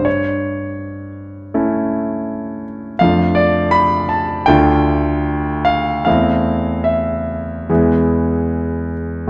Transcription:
X:1
M:4/4
L:1/8
Q:1/4=80
K:Ddor
V:1 name="Grand piano"
^c6- c z | f d b a g3 f | f2 e4- e z |]
V:2 name="Grand piano"
G,,4 [A,^CE]4 | [F,,A,DF]4 [D,,A,DF]4 | [E,,A,CE]4 [E,,^G,B,E]4 |]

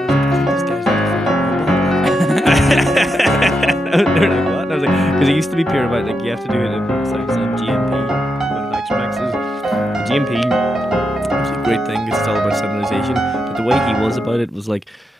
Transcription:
X:1
M:4/4
L:1/16
Q:"Swing" 1/4=149
K:Db
V:1 name="Grand piano"
d2 F2 d2 F2 d2 F2 d2 F2 | d2 G2 d2 G2 d2 F2 d2 F2 | d2 F2 d2 F2 d2 G2 d2 G2 | d2 G2 d2 G2 d2 =G2 d2 G2 |
c2 A2 c2 A2 c2 A2 [Ace]2 [Ad]2 | [Adf]3 g3 a2 [Adf]2 e2 [Adf]3 [ceg]- | [ceg]2 f2 d2 e2 [ceg]2 e2 [Acf]2 e2 | [Adf]3 g3 a2 [Adf]2 e2 [Adf]3 [dfa]- |
[dfa]2 g4 f2 [dfa]2 f2 z4 |]
V:2 name="Grand piano" clef=bass
[D,,D,]4 [F,D]4 [A,,,A,,]4 [F,,,F,,]4 | [G,,,G,,]4 [G,D]4 [D,,D,]4 [F,D]4 | [D,,D,]4 [F,D]4 [G,,,G,,]4 [G,D]4 | [G,,,G,,]4 [G,D]4 [E,,,E,,]4 [=G,D]4 |
[A,,,A,,]4 [C,,C,]4 [B,,,B,,]4 [C,,C,]4 | [D,,D,]4 [A,DA]4 [A,,,A,,]4 [A,D]4 | [A,,,A,,]4 [A,CA]4 [E,,,E,,]4 [C,,,C,,]4 | [D,,D,]4 [A,DA]4 [A,,,A,,]4 [A,D]4 |
[F,,,F,,]4 [A,DA]4 [F,,,F,,]4 [A,DA]4 |]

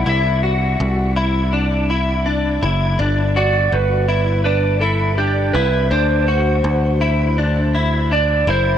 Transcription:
X:1
M:4/4
L:1/8
Q:1/4=82
K:G
V:1 name="Electric slide guitar"
e4 z4 | z d B2 B A G B | c6 d c |]
V:2 name="Clean electric guitar"
E F2 E D E D E | D F2 E D E D E | D F2 E D E D E |]
V:3 name="Picked electric bass" clef=bass
C,,2 C,,4- C,, F,,, | G,,,2 G,,,4- G,,, C,, | D,,2 D,,4- D,, F,,, |]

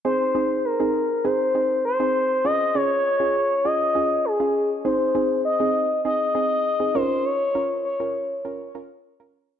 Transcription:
X:1
M:4/4
L:1/16
Q:1/4=100
K:Ab
V:1 name="Analog synth lead"
c4 B4 c4 c4 | e2 d6 e4 A3 z | c4 e4 e6 c2 | d4 d6 z6 |]
V:2 name="Synth pluck"
[CEA] z [CEA]2 z [CEA]2 z [CEA] z [CEA]2 z [CEA]2 z | [DFA] z [DFA]2 z [DFA]2 z [DFA] z [DFA]2 z [DFA]2 z | [CEA] z [CEA]2 z [CEA]2 z [CEA] z [CEA]2 z [CEA] [DFB]2- | [DFB] z [DFB]2 z [DFB]2 z [DFB] z [DFB]2 z [DFB]2 z |]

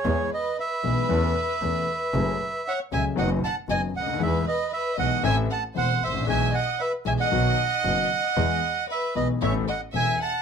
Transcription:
X:1
M:4/4
L:1/16
Q:1/4=115
K:E
V:1 name="Bandoneon"
c2 d2 e12- | e4 f2 g2 f2 a2 g2 f2 | e2 d2 e2 f2 g2 a2 f2 e2 | g2 f2 e2 g f8- f- |
f4 e2 d2 e2 f2 g2 a2 |]
V:2 name="Violin section"
G2 B2 B12- | B4 c2 e2 d2 f2 d2 d2 | B2 B2 B2 d2 e2 f2 =c2 c2 | e2 d2 B2 e d8- d- |
d4 B2 B2 c2 d2 e2 f2 |]
V:3 name="Grand piano" clef=bass
[E,,E,G,B,G]2 z4 [B,,,B,,E,G,B,G]2 [E,,E,A,CA]2 z2 [E,,E,A,CA]2 z2 | [F,,F,A,CG]2 z4 [C,,C,F,A,CG]2 [F,,D,F,B,CF]2 z2 [F,,D,F,B,CF]2 z/2 C,,/2 =D,,/2 ^D,,/2 | [E,,E,G,B,G]2 z4 [B,,,B,,E,G,B,G]2 [A,,,A,,E,A,=CA]2 z2 [E,,,E,,E,A,CA]2 z/2 G,,,/2 A,,,/2 ^A,,,/2 | [B,,,B,,E,G,B,G]2 z4 [B,,,B,,E,G,B,G]2 [B,,,B,,D,F,B,F]2 z2 [F,,,F,,D,F,B,F]2 z2 |
[E,,E,G,B,G]2 z4 [B,,,B,,E,G,B,G]2 [A,,,A,,E,B,CA]2 z2 [E,,,E,,E,B,CA]2 z2 |]
V:4 name="Double bass" clef=bass
E,,2 z4 B,,,2 E,,2 z2 E,,2 z2 | F,,,2 z4 C,,2 F,,,2 z2 F,,,2 =D,,2 | E,,2 z4 B,,,2 A,,,2 z2 E,,,2 A,,,2 | B,,,2 z4 B,,,2 B,,,2 z2 F,,,2 z2 |
E,,2 z4 B,,,2 A,,,2 z2 E,,,2 z2 |]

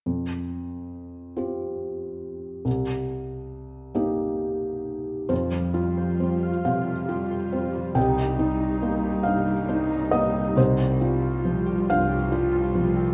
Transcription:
X:1
M:6/8
L:1/16
Q:3/8=46
K:Cm
V:1 name="Harp"
z12 | z12 | F, G, F c G f G f G c F G, | C, C G, E c G c G c E G, C |
C, C G, F c G c G c F G, C |]
V:2 name="Felt piano"
z12 | z12 | c6 f6 | g6 f4 e2 |
c6 f6 |]
V:3 name="Felt piano"
F,,6 [CFG]6 | C,,6 [B,EG]6 | F,,2 F2 C2 C,2 F2 C2 | C,,2 E2 B,2 G,,2 E2 B,2 |
C,,2 F2 F,2 G,,2 F2 F,2 |]
V:4 name="Viola section"
z12 | z12 | z2 [G,F]6 [G,F]4 | [G,E]2 [G,E]6 [G,E]4 |
z2 [G,F]6 [G,F]4 |]
V:5 name="Cello section" clef=bass
z12 | z12 | F,,6 F,,6 | C,,6 C,,6 |
C,,6 C,,6 |]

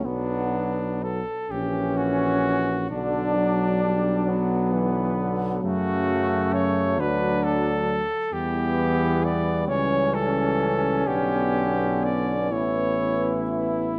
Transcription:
X:1
M:6/8
L:1/8
Q:3/8=44
K:Bm
V:1 name="Cornet"
D2 A G F2 | D4- D z | F2 c B A2 | G2 d c A2 |
G2 d c2 E |]
V:2 name="Flugelhorn"
B,2 z C3 | D3 B,3 | A,3 D2 z | B,3 C3- |
C3 E3 |]
V:3 name="Euphonium"
B,2 z C3 | F,6- | F,4- F, z | G,6 |
B,6 |]
V:4 name="Trombone" clef=bass
F,2 z E,3 | D, F, G, F, E, D, | C,3 F,2 z | E,3 E,3 |
D,3 E,3 |]
V:5 name="Tuba" clef=bass
B,,,2 z ^A,,,3 | B,,,6 | F,,3 D,,2 z | E,,3 C,,3 |
B,,,3 A,,,3 |]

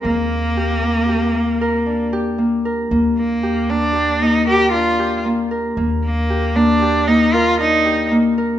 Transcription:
X:1
M:11/8
L:1/8
Q:1/4=115
K:Eb
V:1 name="Harp"
B,2 G B, G B, B D G B, B | B,2 G B, G B, B D G B, B | B,2 G B, G B, B D G B, B |]
V:2 name="Cello"
B,8 z3 | z B,2 D2 E G F2 z2 | z B,2 D2 E F E2 z2 |]
V:3 name="Upright bass" clef=bass
E,,8- E,,3 | E,,8- E,,3 | E,,8- E,,3 |]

